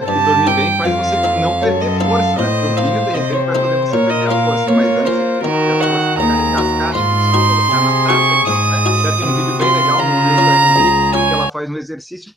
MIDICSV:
0, 0, Header, 1, 5, 480
1, 0, Start_track
1, 0, Tempo, 769231
1, 528, Time_signature, 4, 2, 24, 8
1, 2447, Tempo, 760456
1, 7229, End_track
2, 0, Start_track
2, 0, Title_t, "Violin"
2, 0, Program_c, 0, 40
2, 48, Note_on_c, 0, 81, 83
2, 293, Note_on_c, 0, 79, 70
2, 303, Note_off_c, 0, 81, 0
2, 526, Note_on_c, 0, 77, 74
2, 536, Note_off_c, 0, 79, 0
2, 1009, Note_on_c, 0, 73, 69
2, 1019, Note_off_c, 0, 77, 0
2, 1133, Note_on_c, 0, 75, 59
2, 1142, Note_off_c, 0, 73, 0
2, 1248, Note_off_c, 0, 75, 0
2, 1252, Note_on_c, 0, 77, 69
2, 1484, Note_off_c, 0, 77, 0
2, 1487, Note_on_c, 0, 75, 75
2, 1727, Note_on_c, 0, 77, 69
2, 1737, Note_off_c, 0, 75, 0
2, 1961, Note_on_c, 0, 75, 76
2, 1970, Note_off_c, 0, 77, 0
2, 2079, Note_off_c, 0, 75, 0
2, 2082, Note_on_c, 0, 73, 57
2, 2131, Note_off_c, 0, 73, 0
2, 2196, Note_on_c, 0, 72, 72
2, 2432, Note_off_c, 0, 72, 0
2, 2436, Note_on_c, 0, 73, 74
2, 2560, Note_on_c, 0, 75, 70
2, 2569, Note_off_c, 0, 73, 0
2, 2673, Note_off_c, 0, 75, 0
2, 2677, Note_on_c, 0, 77, 74
2, 2921, Note_on_c, 0, 73, 76
2, 2931, Note_off_c, 0, 77, 0
2, 3160, Note_on_c, 0, 72, 67
2, 3169, Note_off_c, 0, 73, 0
2, 3395, Note_off_c, 0, 72, 0
2, 3398, Note_on_c, 0, 70, 76
2, 3638, Note_on_c, 0, 78, 76
2, 3647, Note_off_c, 0, 70, 0
2, 3871, Note_off_c, 0, 78, 0
2, 3875, Note_on_c, 0, 82, 84
2, 4346, Note_off_c, 0, 82, 0
2, 4354, Note_on_c, 0, 84, 93
2, 5075, Note_on_c, 0, 85, 90
2, 5085, Note_off_c, 0, 84, 0
2, 5317, Note_off_c, 0, 85, 0
2, 5321, Note_on_c, 0, 87, 89
2, 6028, Note_off_c, 0, 87, 0
2, 6043, Note_on_c, 0, 84, 86
2, 6279, Note_on_c, 0, 82, 104
2, 6289, Note_off_c, 0, 84, 0
2, 7004, Note_off_c, 0, 82, 0
2, 7008, Note_on_c, 0, 80, 88
2, 7229, Note_off_c, 0, 80, 0
2, 7229, End_track
3, 0, Start_track
3, 0, Title_t, "Trumpet"
3, 0, Program_c, 1, 56
3, 47, Note_on_c, 1, 67, 58
3, 420, Note_off_c, 1, 67, 0
3, 526, Note_on_c, 1, 65, 59
3, 834, Note_off_c, 1, 65, 0
3, 1010, Note_on_c, 1, 69, 64
3, 1489, Note_on_c, 1, 72, 62
3, 1498, Note_off_c, 1, 69, 0
3, 1963, Note_off_c, 1, 72, 0
3, 1967, Note_on_c, 1, 72, 58
3, 2435, Note_off_c, 1, 72, 0
3, 2450, Note_on_c, 1, 70, 70
3, 2918, Note_off_c, 1, 70, 0
3, 2936, Note_on_c, 1, 65, 62
3, 3401, Note_off_c, 1, 65, 0
3, 3407, Note_on_c, 1, 66, 56
3, 3875, Note_off_c, 1, 66, 0
3, 3888, Note_on_c, 1, 68, 55
3, 4125, Note_on_c, 1, 66, 55
3, 4135, Note_off_c, 1, 68, 0
3, 4354, Note_off_c, 1, 66, 0
3, 4358, Note_on_c, 1, 65, 59
3, 4590, Note_off_c, 1, 65, 0
3, 4594, Note_on_c, 1, 63, 64
3, 4828, Note_off_c, 1, 63, 0
3, 4832, Note_on_c, 1, 68, 72
3, 5609, Note_off_c, 1, 68, 0
3, 5795, Note_on_c, 1, 66, 58
3, 6022, Note_off_c, 1, 66, 0
3, 6039, Note_on_c, 1, 65, 73
3, 6750, Note_off_c, 1, 65, 0
3, 6760, Note_on_c, 1, 68, 66
3, 6998, Note_off_c, 1, 68, 0
3, 7008, Note_on_c, 1, 73, 76
3, 7229, Note_off_c, 1, 73, 0
3, 7229, End_track
4, 0, Start_track
4, 0, Title_t, "Harpsichord"
4, 0, Program_c, 2, 6
4, 0, Note_on_c, 2, 60, 38
4, 0, Note_on_c, 2, 64, 36
4, 0, Note_on_c, 2, 70, 37
4, 50, Note_on_c, 2, 43, 40
4, 158, Note_off_c, 2, 60, 0
4, 158, Note_off_c, 2, 64, 0
4, 160, Note_off_c, 2, 70, 0
4, 290, Note_on_c, 2, 60, 37
4, 293, Note_on_c, 2, 64, 36
4, 293, Note_on_c, 2, 70, 43
4, 463, Note_off_c, 2, 60, 0
4, 464, Note_off_c, 2, 64, 0
4, 464, Note_off_c, 2, 70, 0
4, 505, Note_off_c, 2, 43, 0
4, 535, Note_on_c, 2, 41, 41
4, 771, Note_on_c, 2, 60, 35
4, 775, Note_on_c, 2, 63, 34
4, 780, Note_on_c, 2, 69, 33
4, 943, Note_off_c, 2, 60, 0
4, 988, Note_off_c, 2, 41, 0
4, 1019, Note_on_c, 2, 42, 45
4, 1119, Note_off_c, 2, 63, 0
4, 1122, Note_off_c, 2, 69, 0
4, 1251, Note_on_c, 2, 60, 36
4, 1252, Note_on_c, 2, 63, 37
4, 1253, Note_on_c, 2, 69, 40
4, 1424, Note_off_c, 2, 60, 0
4, 1424, Note_off_c, 2, 63, 0
4, 1425, Note_off_c, 2, 69, 0
4, 1470, Note_off_c, 2, 42, 0
4, 1492, Note_on_c, 2, 45, 48
4, 1732, Note_on_c, 2, 60, 37
4, 1733, Note_on_c, 2, 63, 34
4, 1737, Note_on_c, 2, 69, 42
4, 1945, Note_off_c, 2, 45, 0
4, 1968, Note_on_c, 2, 48, 48
4, 2076, Note_off_c, 2, 60, 0
4, 2076, Note_off_c, 2, 63, 0
4, 2079, Note_off_c, 2, 69, 0
4, 2213, Note_on_c, 2, 60, 36
4, 2215, Note_on_c, 2, 63, 38
4, 2219, Note_on_c, 2, 69, 42
4, 2382, Note_off_c, 2, 60, 0
4, 2384, Note_off_c, 2, 63, 0
4, 2386, Note_off_c, 2, 69, 0
4, 2420, Note_off_c, 2, 48, 0
4, 2456, Note_on_c, 2, 46, 43
4, 2690, Note_on_c, 2, 65, 35
4, 2691, Note_on_c, 2, 61, 34
4, 2695, Note_on_c, 2, 70, 40
4, 2905, Note_off_c, 2, 46, 0
4, 2929, Note_on_c, 2, 58, 48
4, 3033, Note_off_c, 2, 65, 0
4, 3034, Note_off_c, 2, 61, 0
4, 3037, Note_off_c, 2, 70, 0
4, 3169, Note_on_c, 2, 61, 41
4, 3172, Note_on_c, 2, 65, 36
4, 3173, Note_on_c, 2, 70, 42
4, 3340, Note_off_c, 2, 61, 0
4, 3342, Note_off_c, 2, 65, 0
4, 3343, Note_off_c, 2, 70, 0
4, 3381, Note_off_c, 2, 58, 0
4, 3408, Note_on_c, 2, 51, 48
4, 3650, Note_on_c, 2, 63, 37
4, 3652, Note_on_c, 2, 66, 36
4, 3657, Note_on_c, 2, 70, 39
4, 3861, Note_off_c, 2, 51, 0
4, 3886, Note_on_c, 2, 39, 51
4, 3992, Note_off_c, 2, 63, 0
4, 3993, Note_off_c, 2, 66, 0
4, 3997, Note_off_c, 2, 70, 0
4, 4121, Note_on_c, 2, 63, 39
4, 4127, Note_on_c, 2, 66, 40
4, 4127, Note_on_c, 2, 70, 44
4, 4293, Note_off_c, 2, 63, 0
4, 4296, Note_off_c, 2, 66, 0
4, 4296, Note_off_c, 2, 70, 0
4, 4335, Note_off_c, 2, 39, 0
4, 4361, Note_on_c, 2, 44, 47
4, 4603, Note_on_c, 2, 63, 35
4, 4604, Note_on_c, 2, 66, 34
4, 4607, Note_on_c, 2, 68, 41
4, 4814, Note_off_c, 2, 44, 0
4, 4840, Note_on_c, 2, 48, 49
4, 4948, Note_off_c, 2, 63, 0
4, 4948, Note_off_c, 2, 66, 0
4, 4950, Note_off_c, 2, 68, 0
4, 5082, Note_on_c, 2, 63, 40
4, 5083, Note_on_c, 2, 66, 41
4, 5085, Note_on_c, 2, 68, 46
4, 5254, Note_off_c, 2, 63, 0
4, 5255, Note_off_c, 2, 66, 0
4, 5256, Note_off_c, 2, 68, 0
4, 5295, Note_off_c, 2, 48, 0
4, 5320, Note_on_c, 2, 44, 53
4, 5562, Note_on_c, 2, 63, 38
4, 5564, Note_on_c, 2, 66, 41
4, 5567, Note_on_c, 2, 68, 46
4, 5776, Note_off_c, 2, 44, 0
4, 5795, Note_on_c, 2, 48, 51
4, 5908, Note_off_c, 2, 63, 0
4, 5909, Note_off_c, 2, 66, 0
4, 5912, Note_off_c, 2, 68, 0
4, 6039, Note_on_c, 2, 63, 41
4, 6042, Note_on_c, 2, 66, 44
4, 6045, Note_on_c, 2, 68, 47
4, 6214, Note_off_c, 2, 63, 0
4, 6216, Note_off_c, 2, 66, 0
4, 6218, Note_off_c, 2, 68, 0
4, 6255, Note_off_c, 2, 48, 0
4, 6275, Note_on_c, 2, 49, 49
4, 6522, Note_on_c, 2, 61, 36
4, 6523, Note_on_c, 2, 65, 40
4, 6527, Note_on_c, 2, 68, 42
4, 6736, Note_off_c, 2, 49, 0
4, 6763, Note_on_c, 2, 37, 48
4, 6870, Note_off_c, 2, 61, 0
4, 6870, Note_off_c, 2, 65, 0
4, 6873, Note_off_c, 2, 68, 0
4, 7000, Note_on_c, 2, 61, 42
4, 7002, Note_on_c, 2, 65, 42
4, 7005, Note_on_c, 2, 68, 48
4, 7176, Note_off_c, 2, 61, 0
4, 7177, Note_off_c, 2, 65, 0
4, 7179, Note_off_c, 2, 68, 0
4, 7221, Note_off_c, 2, 37, 0
4, 7229, End_track
5, 0, Start_track
5, 0, Title_t, "Cello"
5, 0, Program_c, 3, 42
5, 55, Note_on_c, 3, 43, 51
5, 522, Note_off_c, 3, 43, 0
5, 536, Note_on_c, 3, 41, 59
5, 1015, Note_on_c, 3, 42, 60
5, 1024, Note_off_c, 3, 41, 0
5, 1490, Note_off_c, 3, 42, 0
5, 1494, Note_on_c, 3, 45, 55
5, 1961, Note_off_c, 3, 45, 0
5, 1970, Note_on_c, 3, 48, 57
5, 2449, Note_on_c, 3, 46, 58
5, 2458, Note_off_c, 3, 48, 0
5, 2924, Note_off_c, 3, 46, 0
5, 2928, Note_on_c, 3, 58, 61
5, 3397, Note_off_c, 3, 58, 0
5, 3409, Note_on_c, 3, 51, 69
5, 3877, Note_off_c, 3, 51, 0
5, 3890, Note_on_c, 3, 39, 58
5, 4353, Note_off_c, 3, 39, 0
5, 4365, Note_on_c, 3, 44, 69
5, 4816, Note_off_c, 3, 44, 0
5, 4840, Note_on_c, 3, 48, 63
5, 5310, Note_off_c, 3, 48, 0
5, 5321, Note_on_c, 3, 44, 61
5, 5792, Note_off_c, 3, 44, 0
5, 5806, Note_on_c, 3, 48, 61
5, 6276, Note_off_c, 3, 48, 0
5, 6283, Note_on_c, 3, 49, 72
5, 6768, Note_on_c, 3, 37, 58
5, 6777, Note_off_c, 3, 49, 0
5, 7229, Note_off_c, 3, 37, 0
5, 7229, End_track
0, 0, End_of_file